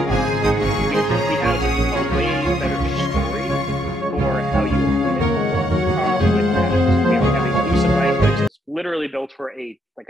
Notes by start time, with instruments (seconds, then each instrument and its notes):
Already playing: harp C#3 F3 G#3 C#4 G#4, viola section C#4, oboe C#5
0.09 double bass section G#1, harp G#2, viola section G#3 C4, violin section D#4 G#4 G#5, cello section G#4, flute section C5
0.27 harp D#3
0.42 double bass section G#1, trombone section D#3 G#3, harp G#3, viola section G#3, french horn section C4 D#4, clarinet D#4, trumpet G#4, oboe C5, flute section F#5, violin section D#6
0.60 double bass section G#1, viola section G#3, harp C4, flute section F5, violin section C#6
0.77 double bass section G#1, viola section F#3, harp G#4
0.93 trombone section D#3 G#3, french horn section C4 D#4, clarinet D#4, trumpet G#4, oboe C5, flute section D#5, violin section C6
1.09 double bass section A#1, harp A#2, viola section F3 C#4, violin section C#4 C#5 A#5, flute section C#5
1.28 harp A#3
1.43 double bass section A#1, trombone section A#2 F3, viola section F3, harp F3, french horn section C#4 F4, clarinet F4, trumpet C#5, oboe C#5, flute section G#5, violin section F6
1.60 double bass section A#1, viola section F3, harp C#4, flute section F#5, violin section D#6
1.77 double bass section A#1, viola section D#3, harp C#5
1.94 trombone section A#2 F3, harp C#4, french horn section C#4 F4, clarinet F4, flute section A#4, trumpet C#5, oboe C#5, violin section F#5
2.11 double bass section C#2, harp C#3, viola section F3, cello section F4, violin section F4 G#5, flute section C#5
2.29 harp F3
2.44 double bass section C#2, trombone section C#3 F3, viola section F3, harp C#4, french horn section C#4 F4, clarinet F4, oboe C#5, trumpet C#5, flute section F#5, violin section D#6
2.62 double bass section C#2, viola section F3, cello section C#4, harp C#5, flute section F5, violin section C#6
2.80 double bass section C#2, viola section D#3, harp F4
2.96 trombone section C#3 F3, french horn section C#4 F4, clarinet F4, harp C#5, trumpet C#5, oboe C#5, flute section D#5, violin section C6
3.13 double bass section C#2, harp C#3, viola section G#3 C#4, cello section F4, violin section C#5 C#6, flute section F5
3.31 harp F3
3.49 double bass section C#2, trombone section C#3 G#3, viola section G#3, french horn section C#4 F4, harp C#4, clarinet F4, oboe C#5, trumpet C#5
3.66 double bass section C#2, viola section G#3, clarinet F4, harp C#5
3.83 double bass section C#2, viola section F#3, harp F4, clarinet G#4
4.01 trombone section C#3 G#3, french horn section F#3 C#4 F4, clarinet F4, trumpet C#5, oboe C#5, harp C#5
4.17 double bass section C#2, cello section C#2, harp C#3, french horn section G#3, viola section F4, violin section G#4 F5, clarinet G#4, oboe C#5, flute section F5
4.36 harp C#4
4.52 double bass section C#2, cello section C#2, trombone section C#3 F3, harp F3, french horn section D#4, viola section F4, trumpet C#5
4.70 cello section C#2, double bass section C#2, french horn section C#4, harp F4, viola section F4, clarinet G#4, oboe C#5, flute section F5
4.86 cello section C#2, double bass section C#2, viola section D#4
5.03 trombone section C#3 F3, french horn section C4, harp F4, trumpet C#5
5.19 cello section D#2, double bass section D#2, harp D#3, french horn section A#3, viola section A#4, clarinet A#4, oboe C#5, violin section C#5 F#5, flute section F#5
5.36 french horn section G#3, harp A#3
5.53 double bass section D#2, cello section D#2, trombone section D#3 A#3, french horn section A#3, harp D#4, viola section A#4, trumpet C#5
5.69 cello section D#2, double bass section D#2, french horn section F#3, clarinet A#4, viola section A#4, harp C#5, oboe C#5, flute section F#5
5.87 cello section D#2, double bass section D#2, viola section G#4, harp A#4
6.03 trombone section D#3 A#3, french horn section F#3, harp C#5, trumpet C#5
6.20 double bass section F1, cello section F2, harp F3, french horn section G#3, clarinet G#4, viola section G#4, oboe C5, violin section C5, flute section F5
6.38 harp F4
6.54 double bass section F1, cello section F2, trombone section F3 G#3, harp G#3, french horn section C#4, viola section G#4, trumpet C5
6.69 double bass section F1, cello section F2, french horn section C4, harp G#4, viola section G#4, clarinet G#4, oboe C5, flute section F5
6.87 double bass section F1, cello section F2, viola section F#4
7.03 trombone section F3 G#3, french horn section A#3, harp G#4, trumpet C5
7.20 double bass section C#2, cello section C#2, harp C#3, french horn section G#3, clarinet G#4, viola section G#4, oboe C#5, violin section C#5 F5, flute section F5
7.37 french horn section F#3, harp C#4
7.53 double bass section C#2, cello section C#2, trombone section F3 G#3, french horn section G#3, viola section G#4, trumpet C#5
7.70 double bass section C#2, cello section C#2, french horn section F3, viola section G#4, clarinet G#4, oboe C#5, flute section F5
7.88 double bass section C#2, cello section C#2, viola section F#4, harp C#5
8.04 trombone section F3 G#3, harp G#4, trumpet C#5
8.20 double bass section G#1, cello section G#2, harp G#2, french horn section G#3, clarinet G#4, viola section G#4, violin section C5 D#5, oboe C5, flute section D#5
8.38 harp D#3